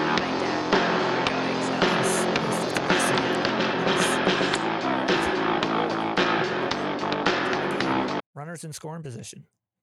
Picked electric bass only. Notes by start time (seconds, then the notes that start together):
Already playing: D#2
0.18 F1
0.72 F1
0.99 F1
1.27 F1
1.82 F1
2.36 F1
2.65 F1
2.92 F1
3.17 F1
3.45 F1
3.72 F1
4.01 F1
4.27 G1
4.54 A1
4.82 C2
5.09 A1
5.36 A1
5.63 A1
5.90 A1
6.18 A1
6.46 F1
6.72 G1
7.00 G1
7.27 F1
7.53 G1
7.81 C2
8.08 G1